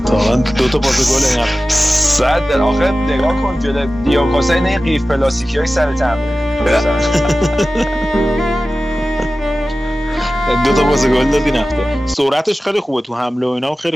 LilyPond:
<<
  \new Staff \with { instrumentName = "Cello" } { \time 4/4 \key ees \major \tempo 4 = 59 bes8 r8 ees'4 d'8 c'4 bes8 | c'8. bes8. c'8 d'4. ees'8~ | ees'16 f'16 ees'8. d'16 ees'8 f'8. ees'8. d'16 c'16 | }
  \new Staff \with { instrumentName = "Grand piano" } { \time 4/4 \key ees \major <aes c' ees' aes'>2 r8 <aes c' ees' aes'>4. | <f bes d' f'>2 r8 <f bes aes' d''>4. | <g bes ees' g'>2 r8 <g bes ees' g'>4. | }
  \new Staff \with { instrumentName = "Grand piano" } { \clef bass \time 4/4 \key ees \major <aes, ees>4. r2 r8 | bes,4. r2 r8 | bes,4. r2 r8 | }
  \new Staff \with { instrumentName = "Sub bass" } { \clef bass \time 4/4 \key ees \major aes,,2~ aes,,8 aes,,4 aes,,8 | bes,,2~ bes,,8 bes,,4 f,,8 | ees,,2~ ees,,8 ees,,4 bes,,8 | }
>>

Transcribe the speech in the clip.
واقعا دو تا پاس گل اینا صد در- آخه نگاه کن جلو دیوکوسا این قیف پلاستیکی های سر تمرین بود تو. دو تا پاس گل داد این هفته سرعتش خیلی خوبه تو حمله و اینا خیلی